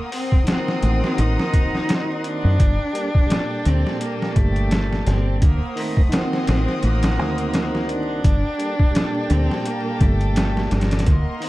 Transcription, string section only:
Already playing: A#4 F#5 C6 D#6
2.60 A4 G5
5.42 C5 F#5 D#6
8.25 A4 G5
11.06 A#4 D#5 F#5 C6

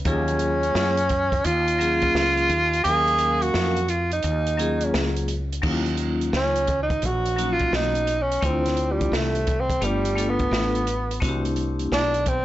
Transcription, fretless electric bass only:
0.05 D#2
0.75 F#2
1.45 D#2
2.15 C#2
2.49 D#2
2.85 D#2
3.54 F2
4.24 D#2
4.94 C#2
5.63 D#2
6.33 C#2
7.03 A#1
7.73 B1
8.43 D2
9.12 C2
9.82 G1
10.51 A1
11.22 C2
11.92 B1

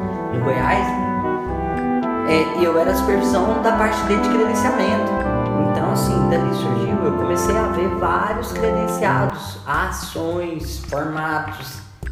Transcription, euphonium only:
Already playing: F#3
0.15 E3
0.41 D#3
0.68 G3
0.95 F#3
1.22 D#3
1.49 E3
1.75 B3
2.02 A3
2.29 G3
2.55 A3
2.81 C4
3.09 B3
3.35 A3
3.62 G#3
4.15 B3
4.41 G#3
4.69 A3
4.96 G3
5.24 G3
6.87 A3
7.14 A3
7.42 G3
7.69 F3
7.96 A3
8.23 A3

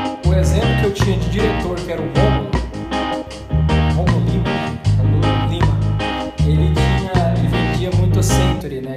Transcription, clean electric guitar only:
0.62 A#3 D#4 G4
1.39 A#3 D#4 G4
2.15 C4 D#4 G#4
2.91 C4 D#4 G#4
3.69 A#3 D#4 G4
4.45 A#3 D#4 G4
5.23 C4 D#4 G#4
5.99 C4 D#4 G#4
6.76 A#3 D#4 G4
7.53 A#3 D#4 G4
8.29 C4 D#4 G#4

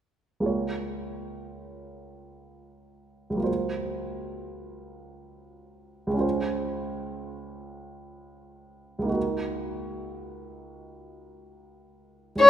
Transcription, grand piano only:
0.40 C#2 G#3 A#3 F4
0.46 C#5
3.30 C#2 F#3
3.37 A#3 F4
3.44 C5
6.07 C#2 G#3
6.14 C#4 F4
6.20 C5
8.99 C#2 A#3
9.06 D#4 F#4
9.13 A#4
12.35 C#2 C#4 D#4
12.40 G#4

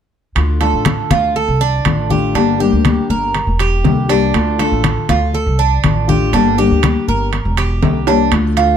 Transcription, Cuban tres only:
0.61 A4
1.11 F4
1.36 A4
1.61 D4
2.10 G4
2.35 D4
2.60 G4
3.10 A#4
3.60 G4
4.10 D4
4.60 A4
5.09 F4
5.34 A4
5.59 D4
6.09 G4
6.34 D4
6.58 G4
7.08 A#4
7.58 G4
8.08 D4
8.57 F4

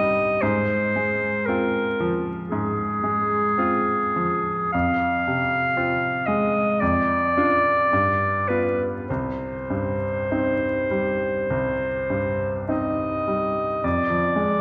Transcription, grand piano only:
Already playing: C2 G2 G3 C4 D#4
0.43 G#2
0.96 G#3
1.48 C4 F4
2.00 F3
2.52 G#2
3.04 G#3
3.58 C4 F4
4.16 F3
4.74 F2
5.27 C3
5.77 C4 F4
6.28 G#3
6.82 F2
7.37 D4 F4
7.93 G2
8.50 B3 F4
9.10 C2
9.70 G2
10.31 C4 D#4
10.91 G3
11.50 C2
12.10 G2
12.69 C4 D#4
13.28 G3
13.84 F2
14.10 F3
14.36 G#3

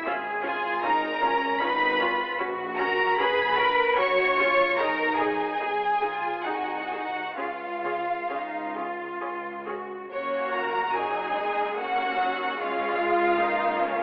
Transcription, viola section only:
0.06 C#4 F4
0.43 C#4 F4
0.83 C#4 F4
1.22 C#4 F4
1.61 C#4 F4
1.99 C#4 F4
2.39 C#4 F#4
2.79 C#4 F#4
3.18 C#4 F#4
3.56 C#4 F#4
3.96 C#4 F#4
4.39 C#4 F#4
4.78 D#4 G#4
5.20 D#4 G#4
5.60 D#4 G#4
6.02 D#4 G#4
6.45 D#4 G#4
6.91 D#4 G#4
7.37 C#4 G#4
7.85 C#4 G#4
8.30 C#4 G#4
8.76 C#4 G#4
9.21 C#4 G#4
9.67 C#4 G#4
10.12 A#3 F#4
10.94 F#3 D#4
11.35 G#3
11.77 A#3 C#4
12.20 F#3
12.59 G#3 C#4
13.00 F4
13.39 A#3 D#4
13.82 C#4

